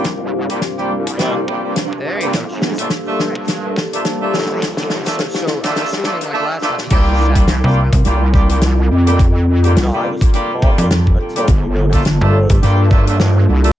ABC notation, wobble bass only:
X:1
M:4/4
L:1/16
Q:"Swing 16ths" 1/4=105
K:Cmix
V:1 name="Wobble bass" clef=bass
C,, C,,3 z2 C,,4 B,,, G,,4- G,, | G,,, G,,,3 z2 G,,4 z4 G,,,2- | G,,, G,,,3 z4 F,,,2 G,, G,, z4 | C,,4 C,, z3 C,,6 F,,2- |
F,,4 C,, z8 z3 | G,,,4 G,,, z3 G,,6 C,,2 |]